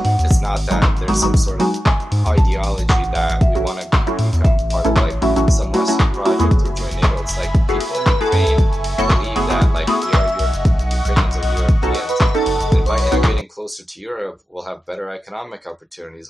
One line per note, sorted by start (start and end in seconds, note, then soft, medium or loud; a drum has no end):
0.00 sub drop medium
0.05 0.16 G#2 medium
0.05 1.65 F#5 loud
0.05 open hi-hat loud
0.19 0.28 D#2 medium
0.19 closed hi-hat medium
0.19 shaker medium
0.31 0.66 G#1 loud
0.31 kick loud
0.31 closed hi-hat medium
0.31 shaker medium
0.45 closed hi-hat soft
0.45 shaker soft
0.56 open hi-hat loud
0.70 1.04 G#1 loud
0.70 1.05 F#3 medium
0.70 1.05 G#3 medium
0.70 1.05 B3 medium
0.70 1.06 D#4 medium
0.70 1.06 G#4 loud
0.70 closed hi-hat medium
0.70 shaker medium
0.82 kick loud
0.82 clap loud
0.82 closed hi-hat medium
0.82 shaker medium
0.97 closed hi-hat soft
0.97 shaker soft
1.08 1.20 G#1 medium
1.08 1.20 F#3 medium
1.08 1.20 G#3 medium
1.08 1.20 B3 medium
1.08 1.21 D#4 medium
1.08 1.21 F#4 loud
1.08 open hi-hat loud
1.22 1.32 G#1 loud
1.22 1.57 F#3 medium
1.22 1.57 G#3 medium
1.22 1.57 B3 medium
1.22 1.57 D#4 medium
1.22 1.57 F#4 medium
1.22 closed hi-hat medium
1.22 shaker medium
1.34 kick loud
1.34 closed hi-hat medium
1.34 shaker medium
1.48 1.58 G#1 medium
1.48 closed hi-hat soft
1.48 shaker soft
1.59 1.74 F#3 loud
1.59 1.74 G#3 medium
1.59 1.74 B3 medium
1.59 1.75 D#4 medium
1.59 1.75 F#4 loud
1.59 1.85 G#5 loud
1.59 open hi-hat loud
1.74 closed hi-hat medium
1.74 shaker medium
1.86 2.39 G#5 loud
1.86 kick loud
1.86 clap loud
1.86 closed hi-hat medium
1.86 shaker medium
2.00 closed hi-hat soft
2.00 shaker soft
2.12 2.23 G#2 medium
2.12 open hi-hat loud
2.26 2.35 D#2 medium
2.26 closed hi-hat medium
2.26 shaker medium
2.37 2.73 A1 loud
2.37 2.91 A5 loud
2.37 kick loud
2.37 closed hi-hat medium
2.37 shaker medium
2.52 closed hi-hat soft
2.52 shaker soft
2.63 open hi-hat loud
2.78 3.11 A1 loud
2.78 closed hi-hat medium
2.78 shaker medium
2.89 3.14 F#5 loud
2.89 kick loud
2.89 clap loud
2.89 closed hi-hat medium
2.89 shaker medium
3.04 closed hi-hat soft
3.04 shaker soft
3.15 3.27 A1 medium
3.15 3.39 F#5 loud
3.15 open hi-hat loud
3.29 3.39 A1 loud
3.29 closed hi-hat medium
3.29 shaker medium
3.41 4.43 E5 loud
3.41 kick loud
3.41 closed hi-hat medium
3.41 shaker medium
3.55 3.65 A1 medium
3.55 3.67 F#3 medium
3.55 3.67 A3 medium
3.55 3.67 C#4 medium
3.55 3.67 E4 medium
3.55 3.67 F#4 medium
3.55 closed hi-hat soft
3.55 shaker soft
3.67 open hi-hat loud
3.81 closed hi-hat medium
3.81 shaker medium
3.93 kick loud
3.93 clap loud
3.93 closed hi-hat medium
3.93 shaker medium
4.06 4.19 F#3 medium
4.06 4.19 A3 medium
4.06 4.19 C#4 medium
4.06 4.19 E4 medium
4.06 4.19 F#4 loud
4.06 closed hi-hat soft
4.06 shaker soft
4.18 4.30 A2 medium
4.18 open hi-hat loud
4.33 4.42 E2 medium
4.33 closed hi-hat medium
4.33 shaker medium
4.44 4.80 A1 loud
4.44 4.69 E5 loud
4.44 kick loud
4.44 closed hi-hat medium
4.44 shaker medium
4.59 closed hi-hat soft
4.59 shaker soft
4.70 4.97 E5 loud
4.70 open hi-hat loud
4.84 5.18 A1 loud
4.84 5.19 F#3 medium
4.84 5.19 A3 medium
4.84 5.19 C#4 medium
4.84 5.19 E4 medium
4.84 5.19 A4 medium
4.84 closed hi-hat medium
4.84 shaker medium
4.96 5.23 C#5 medium
4.96 kick loud
4.96 clap loud
4.96 closed hi-hat medium
4.96 shaker medium
5.10 closed hi-hat soft
5.10 shaker soft
5.21 5.33 A1 medium
5.21 5.34 F#3 medium
5.21 5.34 A3 medium
5.21 5.34 C#4 medium
5.21 5.34 E4 medium
5.21 5.34 F#4 loud
5.21 6.22 E5 medium
5.21 open hi-hat loud
5.36 5.46 A1 loud
5.36 5.71 F#3 medium
5.36 5.71 A3 medium
5.36 5.71 C#4 medium
5.36 5.71 E4 medium
5.36 5.71 F#4 medium
5.36 closed hi-hat medium
5.36 shaker medium
5.48 kick loud
5.48 closed hi-hat medium
5.48 shaker medium
5.62 5.71 A1 medium
5.62 closed hi-hat soft
5.62 shaker soft
5.73 5.84 F#3 medium
5.73 5.84 A3 medium
5.73 5.85 C#4 medium
5.73 5.85 E4 medium
5.73 5.85 F#4 loud
5.73 open hi-hat loud
5.88 6.22 F#3 medium
5.88 6.23 A3 medium
5.88 6.23 C#4 medium
5.88 6.23 E4 medium
5.88 6.23 F#4 loud
5.88 closed hi-hat medium
5.88 shaker medium
6.00 kick loud
6.00 clap loud
6.00 closed hi-hat medium
6.00 shaker medium
6.14 closed hi-hat soft
6.14 shaker soft
6.25 6.36 F#3 medium
6.25 6.36 A3 medium
6.25 6.36 C#4 medium
6.25 6.36 E4 medium
6.25 6.37 F#4 loud
6.25 open hi-hat loud
6.39 6.49 E2 medium
6.39 7.65 A3 loud
6.39 7.65 B3 medium
6.39 7.66 E4 medium
6.39 7.66 F#4 medium
6.39 7.66 G#4 loud
6.39 closed hi-hat medium
6.39 shaker medium
6.51 6.87 F#1 loud
6.51 10.35 E5 medium
6.51 10.35 G#5 medium
6.51 8.56 B5 medium
6.51 kick loud
6.51 closed hi-hat medium
6.51 shaker medium
6.66 closed hi-hat soft
6.66 shaker soft
6.77 open hi-hat loud
6.77 ride medium
6.91 7.25 F#1 loud
6.91 closed hi-hat medium
6.91 shaker medium
7.03 kick loud
7.03 clap loud
7.03 closed hi-hat medium
7.03 shaker medium
7.17 closed hi-hat soft
7.17 shaker soft
7.29 7.40 F#1 medium
7.29 open hi-hat loud
7.29 ride medium
7.43 7.52 F#1 loud
7.43 closed hi-hat medium
7.43 shaker medium
7.55 kick loud
7.55 closed hi-hat medium
7.55 shaker medium
7.69 7.78 F#1 medium
7.69 7.81 A3 medium
7.69 7.81 B3 medium
7.69 7.81 E4 medium
7.69 7.81 F#4 medium
7.69 7.81 G#4 medium
7.69 closed hi-hat soft
7.69 shaker soft
7.81 open hi-hat loud
7.81 ride medium
7.95 8.02 B4 medium
7.95 closed hi-hat medium
7.95 shaker medium
8.06 8.16 B4 medium
8.06 kick loud
8.06 clap loud
8.06 closed hi-hat medium
8.06 shaker medium
8.20 8.32 A3 medium
8.20 8.33 B3 medium
8.20 8.33 E4 medium
8.20 8.33 F#4 medium
8.20 8.33 G#4 medium
8.20 8.58 A4 medium
8.20 closed hi-hat soft
8.20 shaker soft
8.32 8.44 F#2 medium
8.32 open hi-hat loud
8.32 ride medium
8.47 8.56 C#2 medium
8.47 closed hi-hat medium
8.47 shaker medium
8.58 8.94 F#1 loud
8.58 10.37 C#6 medium
8.58 kick loud
8.58 closed hi-hat medium
8.58 shaker medium
8.73 closed hi-hat soft
8.73 shaker soft
8.84 open hi-hat loud
8.84 ride medium
8.98 9.32 F#1 loud
8.98 9.33 A3 medium
8.98 9.33 B3 medium
8.98 9.33 E4 medium
8.98 9.33 F#4 medium
8.98 9.33 A4 loud
8.98 9.10 C#5 loud
8.98 closed hi-hat medium
8.98 shaker medium
9.10 kick loud
9.10 clap loud
9.10 closed hi-hat medium
9.10 shaker medium
9.24 closed hi-hat soft
9.24 shaker soft
9.35 9.47 F#1 medium
9.35 9.48 A3 medium
9.35 9.48 B3 medium
9.35 9.48 E4 medium
9.35 9.48 F#4 medium
9.35 9.48 G#4 loud
9.35 open hi-hat loud
9.35 ride medium
9.50 9.59 F#1 loud
9.50 9.85 A3 medium
9.50 9.85 B3 medium
9.50 9.85 E4 medium
9.50 9.85 F#4 medium
9.50 9.85 G#4 medium
9.50 closed hi-hat medium
9.50 shaker medium
9.62 kick loud
9.62 closed hi-hat medium
9.62 shaker medium
9.76 9.85 F#1 medium
9.76 closed hi-hat soft
9.76 shaker soft
9.87 10.02 A3 loud
9.87 10.02 B3 medium
9.87 10.02 E4 medium
9.87 10.02 F#4 medium
9.87 10.02 G#4 loud
9.87 open hi-hat loud
9.87 ride medium
10.02 10.45 E5 medium
10.02 closed hi-hat medium
10.02 shaker medium
10.13 kick loud
10.13 clap loud
10.13 closed hi-hat medium
10.13 shaker medium
10.28 closed hi-hat soft
10.28 shaker soft
10.39 10.51 B1 medium
10.39 13.41 D#5 medium
10.39 13.41 F#5 medium
10.39 13.41 C#6 medium
10.39 open hi-hat loud
10.39 ride medium
10.53 10.63 F#1 medium
10.53 closed hi-hat medium
10.53 shaker medium
10.65 11.01 B1 loud
10.65 kick loud
10.65 closed hi-hat medium
10.65 shaker medium
10.79 closed hi-hat soft
10.79 shaker soft
10.91 open hi-hat loud
10.91 ride medium
11.05 11.39 B1 loud
11.05 closed hi-hat medium
11.05 shaker medium
11.17 kick loud
11.17 clap loud
11.17 closed hi-hat medium
11.17 shaker medium
11.31 closed hi-hat soft
11.31 shaker soft
11.43 11.54 B1 medium
11.43 open hi-hat loud
11.43 ride medium
11.57 11.66 B1 loud
11.57 closed hi-hat medium
11.57 shaker medium
11.68 kick loud
11.68 closed hi-hat medium
11.68 shaker medium
11.82 11.92 B1 medium
11.82 11.94 B3 medium
11.82 11.95 C#4 medium
11.82 11.95 D#4 medium
11.82 11.95 F#4 medium
11.82 11.95 A4 medium
11.82 closed hi-hat soft
11.82 shaker soft
11.94 open hi-hat loud
11.94 ride medium
12.09 12.16 B4 medium
12.09 closed hi-hat medium
12.09 shaker medium
12.20 12.29 B4 medium
12.20 kick loud
12.20 clap loud
12.20 closed hi-hat medium
12.20 shaker medium
12.34 12.46 B3 medium
12.34 12.46 C#4 medium
12.34 12.46 D#4 medium
12.34 12.46 F#4 medium
12.34 12.72 A4 loud
12.34 12.47 A4 medium
12.34 closed hi-hat soft
12.34 shaker soft
12.46 12.58 F#1 medium
12.46 13.41 B5 medium
12.46 open hi-hat loud
12.46 ride medium
12.60 12.70 F#1 medium
12.60 closed hi-hat medium
12.60 shaker medium
12.72 13.08 B1 loud
12.72 kick loud
12.72 closed hi-hat medium
12.72 shaker medium
12.86 13.24 C#5 loud
12.86 closed hi-hat soft
12.86 shaker soft
12.98 open hi-hat loud
12.98 ride medium
13.12 13.41 B1 loud
13.12 13.41 B3 medium
13.12 13.41 C#4 medium
13.12 13.41 D#4 medium
13.12 13.41 F#4 medium
13.12 13.41 B4 medium
13.12 closed hi-hat medium
13.12 shaker medium
13.24 kick loud
13.24 clap loud
13.24 closed hi-hat medium
13.24 shaker medium
13.38 closed hi-hat soft